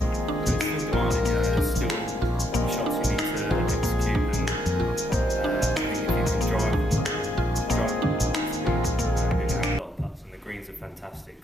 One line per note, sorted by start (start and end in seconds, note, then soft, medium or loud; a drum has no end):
0.00 9.79 D#3 medium
0.00 0.88 G#3 medium
0.00 0.13 A#3 medium
0.00 9.79 A#3 medium
0.00 0.89 C4 medium
0.00 0.89 F4 medium
0.00 0.94 G#4 loud
0.00 0.90 A#4 medium
0.00 0.90 D#5 medium
0.00 9.79 G#5 medium
0.14 cabasa soft
0.28 0.38 D4 medium
0.46 0.55 A#1 medium
0.46 cabasa medium
0.61 0.91 D#4 loud
0.61 finger snap loud
0.61 cabasa medium
0.79 cabasa soft
0.91 1.64 A#1 medium
0.91 2.50 G3 medium
0.91 2.50 C4 medium
0.91 1.24 F4 medium
0.91 2.51 F4 medium
0.91 2.21 A#4 loud
0.91 2.51 A#4 medium
0.91 low conga medium
0.95 2.52 F5 loud
1.11 kick loud
1.11 cabasa medium
1.25 1.42 A#3 medium
1.25 cabasa medium
1.44 cabasa soft
1.57 1.68 D4 medium
1.57 kick loud
1.75 1.84 A#1 medium
1.75 low conga medium
1.75 cabasa medium
1.90 2.00 G#4 medium
1.90 finger snap loud
1.90 cabasa medium
2.08 cabasa soft
2.21 2.43 A#1 medium
2.21 2.32 F4 medium
2.40 cabasa medium
2.52 2.65 A#1 medium
2.52 3.46 G3 medium
2.52 2.71 A#3 medium
2.52 3.47 C4 medium
2.52 3.47 F4 medium
2.52 3.48 A#4 medium
2.52 3.48 D#5 medium
2.52 cabasa medium
2.72 cabasa soft
2.86 2.96 D4 medium
2.86 3.52 A#4 loud
3.04 3.13 A#1 medium
3.04 cabasa medium
3.18 3.49 D#4 loud
3.18 finger snap loud
3.18 cabasa medium
3.37 cabasa soft
3.49 4.22 A#1 medium
3.49 5.08 G#3 medium
3.49 5.08 C4 medium
3.49 3.82 F4 medium
3.49 5.09 F4 medium
3.49 4.47 G#4 loud
3.49 5.09 A#4 medium
3.49 5.10 F5 medium
3.49 low conga medium
3.69 kick loud
3.69 cabasa medium
3.83 4.00 A#3 medium
3.83 kick medium
3.83 cabasa medium
4.01 cabasa soft
4.15 4.25 D4 medium
4.15 kick loud
4.33 4.51 A#1 medium
4.33 low conga medium
4.33 cabasa medium
4.47 4.58 G#4 medium
4.47 5.14 A#4 loud
4.47 finger snap loud
4.47 cabasa medium
4.65 4.81 F2 loud
4.65 cabasa soft
4.80 4.91 A#1 loud
4.80 4.90 F4 medium
4.98 cabasa medium
5.10 5.23 A#1 loud
5.10 6.04 G3 medium
5.10 5.29 A#3 medium
5.10 6.05 C4 medium
5.10 6.05 F4 medium
5.10 6.06 A#4 medium
5.10 5.79 C5 loud
5.10 kick loud
5.10 cabasa medium
5.14 6.06 D#5 medium
5.30 cabasa soft
5.44 5.54 D4 medium
5.62 5.71 A#1 medium
5.62 cabasa medium
5.76 6.07 D#4 loud
5.76 6.43 A#4 loud
5.76 finger snap loud
5.76 cabasa medium
5.95 cabasa soft
6.06 6.80 A#1 medium
6.06 7.65 G#3 medium
6.06 7.66 C4 medium
6.06 7.66 F4 medium
6.06 6.40 F4 medium
6.06 7.67 A#4 medium
6.06 low conga medium
6.10 7.67 F5 loud
6.27 kick loud
6.27 cabasa medium
6.41 6.58 A#3 medium
6.41 6.99 G#4 loud
6.41 cabasa medium
6.59 cabasa soft
6.73 6.83 D4 medium
6.73 kick loud
6.91 7.00 A#1 medium
6.91 low conga medium
6.91 cabasa medium
6.99 7.07 A#4 medium
7.05 7.16 G#4 medium
7.05 7.56 G#4 loud
7.05 finger snap loud
7.05 cabasa medium
7.24 cabasa soft
7.37 7.59 A#1 medium
7.37 7.48 F4 medium
7.56 cabasa medium
7.68 7.81 A#1 loud
7.68 8.62 G#3 medium
7.68 7.87 A#3 medium
7.68 8.63 C4 medium
7.68 8.63 F4 medium
7.68 8.36 G#4 loud
7.68 8.64 A#4 medium
7.68 cabasa medium
7.72 8.64 D#5 medium
7.88 cabasa soft
8.02 8.12 D4 medium
8.20 8.29 A#1 medium
8.20 cabasa medium
8.34 8.65 D#4 loud
8.34 finger snap loud
8.34 cabasa medium
8.53 cabasa soft
8.65 9.38 A#1 medium
8.65 9.79 G#3 medium
8.65 9.79 C4 medium
8.65 8.97 F4 medium
8.65 9.79 F4 medium
8.65 9.00 A#4 loud
8.65 9.79 A#4 medium
8.65 9.79 F5 loud
8.65 low conga medium
8.85 kick loud
8.85 cabasa medium
8.99 9.16 A#3 medium
8.99 9.33 G#4 medium
8.99 kick medium
8.99 cabasa medium
9.17 cabasa soft
9.31 9.47 F3 medium
9.31 9.79 A#4 loud
9.31 kick loud
9.49 9.79 A#1 loud
9.49 low conga medium
9.49 cabasa medium
9.63 9.74 D4 medium
9.63 finger snap loud
9.63 cabasa medium